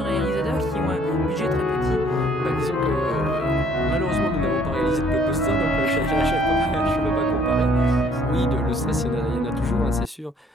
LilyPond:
<<
  \new Staff \with { instrumentName = "Pipe organ" } { \time 3/4 \key cis \minor \tempo 4 = 89 << { cis''16 b'8 a'16 gis'16 a'8 b'16 cis''16 gis'8 a'16 | gis'8 fis'16 a'16 bis'16 cis''8 dis''16 e''4 | dis''8 cis''8 b'8 dis''8 e''4 | g''4 dis''8 cis''8 dis''8 e''16 dis''16 |
r2. | } \\ { e'8 dis'8 cis'8 e'8 fis'4 | r4 e'8 dis'8 e'8 fis'16 e'16 | dis'8 e'8 dis'4 cis'4 | dis'8 e'8 dis'4 b4 |
cis'16 b8 ais16 gis16 ais8 b16 cis'16 gis8 ais16 | } >> }
  \new Staff \with { instrumentName = "Pipe organ" } { \clef bass \time 3/4 \key cis \minor <cis, cis>8 <dis, dis>8 <e, e>8 <dis, dis>8 <cis, cis>8 <b,, b,>8 | <bis,, bis,>8 <dis, dis>8 <bis,, bis,>8 <dis, dis>8 <cis, cis>8 <b,, b,>8 | <gis,, gis,>16 <fis,, fis,>8 <e,, e,>16 <dis,, dis,>16 <e,, e,>8 <fis,, fis,>16 <gis,, gis,>16 <dis,, dis,>8 <e,, e,>16 | <dis,, dis,>8 <cis,, cis,>16 <e,, e,>16 <g,, g,>16 <gis,, gis,>8 <ais,, ais,>16 <b,, b,>4 |
<cis, cis>4 <dis, dis>8 <cis, cis>8 <ais,, ais,>4 | }
>>